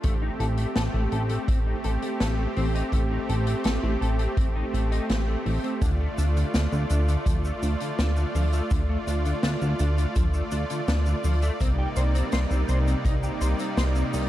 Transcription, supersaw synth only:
Already playing: A3
0.04 C4 G4
5.82 F4 D5
11.60 C3 G3 A#3 D#4

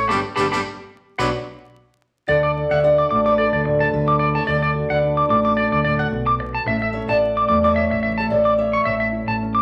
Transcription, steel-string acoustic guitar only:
0.09 G4 A4 B4
0.36 G4 A4 B4
0.51 G4 A4 B4
1.18 D4 F#4 B4
2.28 D5 F#5
2.70 C#5 E5
2.84 D5 F#5
3.26 B4 D5
3.67 C#5
3.82 B4 D5
3.93 F#4 B4
4.36 A4 C#5
4.47 A4 D5
4.91 B4 D5
6.93 C#5 E5
7.08 D5 F#5
7.64 C#5 E5
8.20 A4 C#5
8.30 A4 D5
8.58 C#5 E5

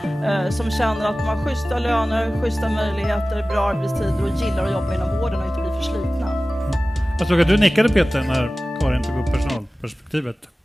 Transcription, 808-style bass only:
0.04 D3
0.50 D2
1.19 D2
1.42 D2
2.34 D2
3.04 C2
3.73 C3
3.96 B1
4.19 C2
4.65 C3
4.77 C2
4.88 C2
5.11 C2
6.04 C2
6.73 D2
6.96 D2
7.42 D3
7.88 D2
8.80 D2
9.27 D2

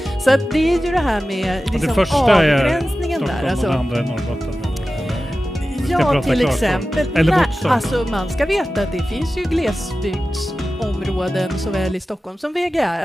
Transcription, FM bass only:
0.06 G#1
0.29 G#2
0.52 G#1
0.74 E1
1.43 E1
1.66 E1
1.89 E1
2.12 E2
2.35 E1
2.58 B1
2.81 C#2
3.26 C#2
3.49 C#2
3.72 C#2
3.95 C#3
4.18 C#2
4.41 E1
4.64 F#1
5.10 F#1
5.33 F#1
5.55 F#1
5.78 F#2
6.01 F#1
6.24 F#1
6.47 G#1
6.93 G#1
7.16 G#1
7.38 G#1
7.61 G#2
7.84 G#1
8.07 E1
8.76 E1
8.99 E1
9.22 E1
9.45 E2
9.68 E1
9.91 B1
10.13 C#2
10.59 C#2
10.82 C#2
11.05 C#2
11.28 C#3
11.51 C#2
11.74 C#2

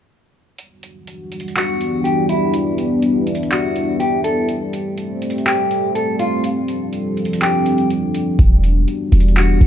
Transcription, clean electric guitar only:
1.57 F#4
2.04 G4
2.29 E4
3.52 F#4
4.00 G4
4.24 A4
5.46 G4
5.95 A4
6.19 F4
7.42 G4
9.37 F#4

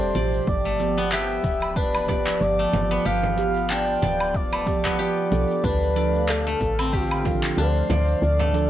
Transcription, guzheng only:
Already playing: A3 C4 D4 G4
0.15 D5
0.65 A3
0.98 B3
1.12 G4
1.77 D4
2.09 D5
2.59 A3
2.91 B3
3.05 G4
3.70 D4
4.02 D5
4.52 A3
4.85 B3
4.99 G4
5.64 D4
5.96 D5
6.47 A3
6.79 C4
6.93 G4
7.58 D4
7.90 D5
8.40 A3

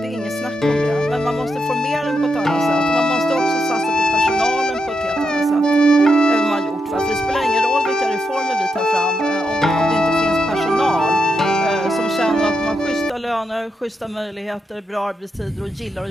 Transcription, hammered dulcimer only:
2.02 D4
2.16 D4
2.50 E4
3.17 E4
3.38 G4
4.27 G4
5.16 D4
5.23 D4
5.31 D4
5.40 D4
5.49 D4
5.56 D4
5.63 D4
5.70 D4
5.76 D4
5.84 D4
5.92 D4
5.99 G4
6.05 E4
6.87 A4
6.95 G4
7.43 A4
7.86 G4
8.75 A4
9.19 D4
9.64 E4
9.72 E4
9.80 E4
9.87 E4
9.92 E4
10.02 E4
10.11 E4
10.15 E4
10.31 E4
10.52 G4
10.68 G4
10.98 A4
11.38 A4
11.44 G4
11.85 E4
12.22 E4
12.27 D4

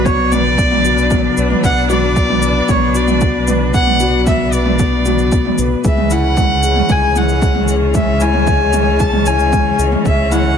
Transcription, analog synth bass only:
Already playing: B1
1.37 B1
1.63 B1
2.69 B1
5.58 B1
5.85 C#2
6.90 C#2
9.79 C#2
10.06 C#2

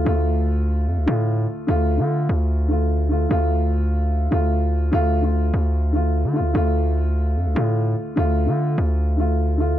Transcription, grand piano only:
Already playing: D3 A3 F4
0.05 D3 A3 F4
1.06 D3 A3 F4
1.67 D3 A3 F4
1.97 D3 A3 F4
2.68 D3 A3 F4
3.09 D3 A3 F4
3.29 D3 A3 F4
4.31 D3 A3 F4
4.91 D3 A3 F4
5.22 D3 A3 F4
5.93 D3 A3 F4
6.33 D3 A3 F4
6.54 D3 A3 F4
7.55 D3 A3 F4
8.16 D3 A3 F4
8.46 D3 A3 F4
9.17 D3 A3 F4
9.58 D3 A3 F4

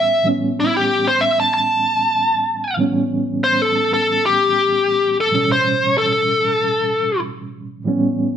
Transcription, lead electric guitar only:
Already playing: E5
0.60 E4
0.77 G4
1.07 C5
1.21 E5
1.40 A5
1.54 A5
3.44 C5
3.62 A4
3.93 A4
4.26 G4
5.21 A4
5.52 C5
5.98 A4

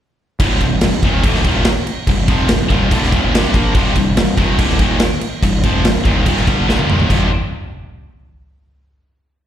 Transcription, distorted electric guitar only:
0.40 C2 G2 C3
0.63 C2 G2
0.84 C2 G2
1.04 D#2 A#2 D#3
1.24 D2 A2 D3
1.45 D#2 A#2 D#3
2.09 C2 G2
2.28 F2 C3 F3
2.49 C2 G2
2.70 D#2 A#2 D#3
2.91 D2 A2 D3
3.12 D#2 A#2 D#3
3.33 C2 G2 C3
3.54 A#2 F3 A#3
3.75 C2 G2 C3
3.96 C2 G2
4.17 C2 G2
4.38 D#2 A#2 D#3
4.57 D2 A2 D3
4.79 D#2 A#2 D#3
5.43 C2 G2
5.64 F2 C3 F3
5.85 C2 G2
6.06 D#2 A#2 D#3
6.27 D#2 A#2 D#3
6.46 G2 D3 G3
6.68 C2 G2 C3
6.88 D#2 A#2 D#3
7.09 C2 G2 C3

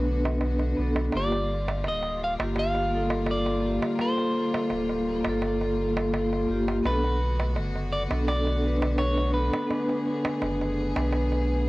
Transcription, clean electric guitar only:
1.16 D5
1.88 D#5
2.24 F5
2.59 F5
3.31 D5
4.01 C5
6.86 B4
7.92 D5
8.28 D5
8.99 C#5
9.34 B4

